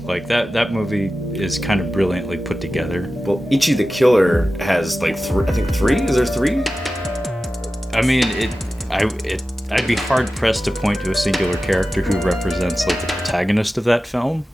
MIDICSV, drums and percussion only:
0, 0, Header, 1, 2, 480
1, 0, Start_track
1, 0, Tempo, 389610
1, 1486, Time_signature, 4, 2, 24, 8
1, 16407, End_track
2, 0, Start_track
2, 0, Title_t, "Drums"
2, 45, Note_on_c, 9, 42, 66
2, 169, Note_off_c, 9, 42, 0
2, 171, Note_on_c, 9, 42, 49
2, 286, Note_off_c, 9, 42, 0
2, 286, Note_on_c, 9, 42, 71
2, 409, Note_off_c, 9, 42, 0
2, 656, Note_on_c, 9, 42, 60
2, 764, Note_off_c, 9, 42, 0
2, 764, Note_on_c, 9, 42, 72
2, 887, Note_off_c, 9, 42, 0
2, 1006, Note_on_c, 9, 42, 77
2, 1129, Note_off_c, 9, 42, 0
2, 1133, Note_on_c, 9, 42, 53
2, 1248, Note_off_c, 9, 42, 0
2, 1248, Note_on_c, 9, 42, 87
2, 1371, Note_off_c, 9, 42, 0
2, 1485, Note_on_c, 9, 42, 75
2, 1608, Note_off_c, 9, 42, 0
2, 1611, Note_on_c, 9, 42, 60
2, 1729, Note_off_c, 9, 42, 0
2, 1729, Note_on_c, 9, 42, 66
2, 1853, Note_off_c, 9, 42, 0
2, 1853, Note_on_c, 9, 42, 56
2, 1965, Note_off_c, 9, 42, 0
2, 1965, Note_on_c, 9, 42, 66
2, 2088, Note_off_c, 9, 42, 0
2, 2091, Note_on_c, 9, 42, 50
2, 2206, Note_off_c, 9, 42, 0
2, 2206, Note_on_c, 9, 42, 69
2, 2329, Note_off_c, 9, 42, 0
2, 2446, Note_on_c, 9, 38, 117
2, 2453, Note_on_c, 9, 26, 95
2, 2569, Note_off_c, 9, 38, 0
2, 2576, Note_off_c, 9, 26, 0
2, 2576, Note_on_c, 9, 42, 60
2, 2683, Note_off_c, 9, 42, 0
2, 2683, Note_on_c, 9, 42, 70
2, 2806, Note_off_c, 9, 42, 0
2, 2808, Note_on_c, 9, 42, 53
2, 2926, Note_off_c, 9, 42, 0
2, 2926, Note_on_c, 9, 42, 75
2, 3049, Note_off_c, 9, 42, 0
2, 3053, Note_on_c, 9, 42, 52
2, 3169, Note_off_c, 9, 42, 0
2, 3169, Note_on_c, 9, 42, 85
2, 3292, Note_off_c, 9, 42, 0
2, 3404, Note_on_c, 9, 42, 76
2, 3528, Note_off_c, 9, 42, 0
2, 3532, Note_on_c, 9, 42, 59
2, 3651, Note_off_c, 9, 42, 0
2, 3651, Note_on_c, 9, 42, 66
2, 3774, Note_off_c, 9, 42, 0
2, 3774, Note_on_c, 9, 42, 55
2, 3886, Note_off_c, 9, 42, 0
2, 3886, Note_on_c, 9, 42, 68
2, 4009, Note_off_c, 9, 42, 0
2, 4013, Note_on_c, 9, 42, 50
2, 4127, Note_off_c, 9, 42, 0
2, 4127, Note_on_c, 9, 42, 68
2, 4250, Note_off_c, 9, 42, 0
2, 4367, Note_on_c, 9, 38, 117
2, 4374, Note_on_c, 9, 26, 94
2, 4490, Note_off_c, 9, 38, 0
2, 4497, Note_off_c, 9, 26, 0
2, 4604, Note_on_c, 9, 42, 75
2, 4606, Note_on_c, 9, 38, 87
2, 4613, Note_on_c, 9, 26, 70
2, 4728, Note_off_c, 9, 42, 0
2, 4730, Note_off_c, 9, 38, 0
2, 4737, Note_off_c, 9, 26, 0
2, 4846, Note_on_c, 9, 42, 77
2, 4970, Note_off_c, 9, 42, 0
2, 4973, Note_on_c, 9, 42, 55
2, 5089, Note_off_c, 9, 42, 0
2, 5089, Note_on_c, 9, 42, 86
2, 5212, Note_off_c, 9, 42, 0
2, 5325, Note_on_c, 9, 42, 77
2, 5326, Note_on_c, 9, 36, 108
2, 5448, Note_off_c, 9, 42, 0
2, 5449, Note_off_c, 9, 36, 0
2, 5452, Note_on_c, 9, 42, 60
2, 5570, Note_off_c, 9, 42, 0
2, 5570, Note_on_c, 9, 42, 68
2, 5693, Note_off_c, 9, 42, 0
2, 5693, Note_on_c, 9, 42, 56
2, 5805, Note_off_c, 9, 42, 0
2, 5805, Note_on_c, 9, 42, 66
2, 5929, Note_off_c, 9, 42, 0
2, 6172, Note_on_c, 9, 42, 72
2, 6286, Note_on_c, 9, 38, 118
2, 6293, Note_on_c, 9, 26, 94
2, 6295, Note_off_c, 9, 42, 0
2, 6409, Note_off_c, 9, 38, 0
2, 6412, Note_on_c, 9, 42, 42
2, 6416, Note_off_c, 9, 26, 0
2, 6524, Note_off_c, 9, 42, 0
2, 6524, Note_on_c, 9, 42, 71
2, 6526, Note_on_c, 9, 36, 88
2, 6647, Note_off_c, 9, 42, 0
2, 6648, Note_on_c, 9, 42, 55
2, 6649, Note_off_c, 9, 36, 0
2, 6652, Note_on_c, 9, 36, 94
2, 6765, Note_off_c, 9, 36, 0
2, 6765, Note_off_c, 9, 42, 0
2, 6765, Note_on_c, 9, 36, 95
2, 6765, Note_on_c, 9, 42, 77
2, 6888, Note_off_c, 9, 36, 0
2, 6888, Note_off_c, 9, 42, 0
2, 6893, Note_on_c, 9, 42, 53
2, 7005, Note_on_c, 9, 36, 92
2, 7009, Note_off_c, 9, 42, 0
2, 7009, Note_on_c, 9, 42, 86
2, 7128, Note_off_c, 9, 36, 0
2, 7132, Note_off_c, 9, 42, 0
2, 7245, Note_on_c, 9, 42, 80
2, 7368, Note_off_c, 9, 42, 0
2, 7372, Note_on_c, 9, 42, 60
2, 7491, Note_off_c, 9, 42, 0
2, 7491, Note_on_c, 9, 42, 69
2, 7614, Note_off_c, 9, 42, 0
2, 7614, Note_on_c, 9, 42, 55
2, 7726, Note_off_c, 9, 42, 0
2, 7726, Note_on_c, 9, 42, 69
2, 7849, Note_off_c, 9, 42, 0
2, 7852, Note_on_c, 9, 42, 50
2, 7966, Note_off_c, 9, 42, 0
2, 7966, Note_on_c, 9, 42, 72
2, 8089, Note_off_c, 9, 42, 0
2, 8206, Note_on_c, 9, 38, 122
2, 8206, Note_on_c, 9, 42, 76
2, 8213, Note_on_c, 9, 26, 97
2, 8329, Note_off_c, 9, 38, 0
2, 8329, Note_off_c, 9, 42, 0
2, 8336, Note_off_c, 9, 26, 0
2, 8337, Note_on_c, 9, 42, 61
2, 8444, Note_off_c, 9, 42, 0
2, 8444, Note_on_c, 9, 42, 76
2, 8446, Note_on_c, 9, 38, 96
2, 8453, Note_on_c, 9, 26, 73
2, 8567, Note_off_c, 9, 42, 0
2, 8569, Note_off_c, 9, 38, 0
2, 8569, Note_on_c, 9, 42, 54
2, 8576, Note_off_c, 9, 26, 0
2, 8686, Note_off_c, 9, 42, 0
2, 8686, Note_on_c, 9, 42, 76
2, 8809, Note_off_c, 9, 42, 0
2, 8813, Note_on_c, 9, 42, 56
2, 8929, Note_off_c, 9, 42, 0
2, 8929, Note_on_c, 9, 42, 91
2, 9052, Note_off_c, 9, 42, 0
2, 9165, Note_on_c, 9, 42, 79
2, 9288, Note_off_c, 9, 42, 0
2, 9292, Note_on_c, 9, 42, 61
2, 9410, Note_off_c, 9, 42, 0
2, 9410, Note_on_c, 9, 42, 68
2, 9534, Note_off_c, 9, 42, 0
2, 9534, Note_on_c, 9, 42, 57
2, 9645, Note_off_c, 9, 42, 0
2, 9645, Note_on_c, 9, 42, 68
2, 9769, Note_off_c, 9, 42, 0
2, 9772, Note_on_c, 9, 42, 50
2, 9887, Note_on_c, 9, 46, 78
2, 9895, Note_off_c, 9, 42, 0
2, 10010, Note_off_c, 9, 46, 0
2, 10127, Note_on_c, 9, 38, 118
2, 10127, Note_on_c, 9, 42, 74
2, 10134, Note_on_c, 9, 26, 95
2, 10250, Note_off_c, 9, 38, 0
2, 10250, Note_off_c, 9, 42, 0
2, 10256, Note_on_c, 9, 42, 60
2, 10257, Note_off_c, 9, 26, 0
2, 10364, Note_off_c, 9, 42, 0
2, 10364, Note_on_c, 9, 42, 76
2, 10487, Note_off_c, 9, 42, 0
2, 10489, Note_on_c, 9, 42, 53
2, 10606, Note_off_c, 9, 42, 0
2, 10606, Note_on_c, 9, 42, 80
2, 10729, Note_off_c, 9, 42, 0
2, 10733, Note_on_c, 9, 42, 54
2, 10848, Note_off_c, 9, 42, 0
2, 10848, Note_on_c, 9, 42, 88
2, 10972, Note_off_c, 9, 42, 0
2, 11084, Note_on_c, 9, 42, 79
2, 11207, Note_off_c, 9, 42, 0
2, 11212, Note_on_c, 9, 42, 60
2, 11330, Note_off_c, 9, 42, 0
2, 11330, Note_on_c, 9, 42, 69
2, 11453, Note_off_c, 9, 42, 0
2, 11454, Note_on_c, 9, 42, 58
2, 11566, Note_off_c, 9, 42, 0
2, 11566, Note_on_c, 9, 42, 68
2, 11690, Note_off_c, 9, 42, 0
2, 11692, Note_on_c, 9, 42, 49
2, 11807, Note_off_c, 9, 42, 0
2, 11807, Note_on_c, 9, 42, 72
2, 11930, Note_off_c, 9, 42, 0
2, 12046, Note_on_c, 9, 38, 122
2, 12047, Note_on_c, 9, 42, 75
2, 12053, Note_on_c, 9, 26, 98
2, 12170, Note_off_c, 9, 38, 0
2, 12170, Note_off_c, 9, 42, 0
2, 12176, Note_on_c, 9, 42, 59
2, 12177, Note_off_c, 9, 26, 0
2, 12284, Note_off_c, 9, 42, 0
2, 12284, Note_on_c, 9, 42, 77
2, 12286, Note_on_c, 9, 38, 91
2, 12293, Note_on_c, 9, 26, 72
2, 12407, Note_off_c, 9, 42, 0
2, 12409, Note_off_c, 9, 38, 0
2, 12409, Note_on_c, 9, 42, 55
2, 12416, Note_off_c, 9, 26, 0
2, 12526, Note_off_c, 9, 42, 0
2, 12526, Note_on_c, 9, 42, 80
2, 12649, Note_off_c, 9, 42, 0
2, 12653, Note_on_c, 9, 42, 56
2, 12769, Note_off_c, 9, 42, 0
2, 12769, Note_on_c, 9, 42, 88
2, 12893, Note_off_c, 9, 42, 0
2, 13005, Note_on_c, 9, 42, 78
2, 13129, Note_off_c, 9, 42, 0
2, 13133, Note_on_c, 9, 42, 62
2, 13251, Note_off_c, 9, 42, 0
2, 13251, Note_on_c, 9, 42, 70
2, 13374, Note_off_c, 9, 42, 0
2, 13375, Note_on_c, 9, 42, 59
2, 13487, Note_off_c, 9, 42, 0
2, 13487, Note_on_c, 9, 42, 69
2, 13610, Note_off_c, 9, 42, 0
2, 13613, Note_on_c, 9, 42, 50
2, 13727, Note_off_c, 9, 42, 0
2, 13727, Note_on_c, 9, 42, 43
2, 13728, Note_on_c, 9, 46, 78
2, 13850, Note_off_c, 9, 42, 0
2, 13851, Note_off_c, 9, 46, 0
2, 13853, Note_on_c, 9, 42, 72
2, 13966, Note_off_c, 9, 42, 0
2, 13966, Note_on_c, 9, 42, 78
2, 13967, Note_on_c, 9, 38, 118
2, 13974, Note_on_c, 9, 26, 95
2, 14089, Note_off_c, 9, 42, 0
2, 14091, Note_off_c, 9, 38, 0
2, 14094, Note_on_c, 9, 42, 45
2, 14098, Note_off_c, 9, 26, 0
2, 14204, Note_off_c, 9, 42, 0
2, 14204, Note_on_c, 9, 42, 76
2, 14328, Note_off_c, 9, 42, 0
2, 14329, Note_on_c, 9, 42, 54
2, 14446, Note_off_c, 9, 42, 0
2, 14446, Note_on_c, 9, 42, 77
2, 14569, Note_off_c, 9, 42, 0
2, 14573, Note_on_c, 9, 42, 55
2, 14689, Note_off_c, 9, 42, 0
2, 14689, Note_on_c, 9, 42, 91
2, 14812, Note_off_c, 9, 42, 0
2, 14925, Note_on_c, 9, 42, 78
2, 15048, Note_off_c, 9, 42, 0
2, 15052, Note_on_c, 9, 42, 59
2, 15170, Note_off_c, 9, 42, 0
2, 15170, Note_on_c, 9, 42, 69
2, 15293, Note_off_c, 9, 42, 0
2, 15294, Note_on_c, 9, 42, 58
2, 15406, Note_off_c, 9, 42, 0
2, 15406, Note_on_c, 9, 42, 68
2, 15529, Note_off_c, 9, 42, 0
2, 15532, Note_on_c, 9, 42, 49
2, 15646, Note_off_c, 9, 42, 0
2, 15646, Note_on_c, 9, 42, 74
2, 15770, Note_off_c, 9, 42, 0
2, 15887, Note_on_c, 9, 38, 119
2, 15887, Note_on_c, 9, 42, 74
2, 15894, Note_on_c, 9, 26, 95
2, 16010, Note_off_c, 9, 38, 0
2, 16010, Note_off_c, 9, 42, 0
2, 16017, Note_off_c, 9, 26, 0
2, 16017, Note_on_c, 9, 42, 60
2, 16124, Note_off_c, 9, 42, 0
2, 16124, Note_on_c, 9, 42, 75
2, 16126, Note_on_c, 9, 38, 90
2, 16133, Note_on_c, 9, 26, 75
2, 16247, Note_off_c, 9, 42, 0
2, 16249, Note_off_c, 9, 38, 0
2, 16249, Note_on_c, 9, 42, 53
2, 16256, Note_off_c, 9, 26, 0
2, 16366, Note_off_c, 9, 42, 0
2, 16366, Note_on_c, 9, 42, 79
2, 16407, Note_off_c, 9, 42, 0
2, 16407, End_track
0, 0, End_of_file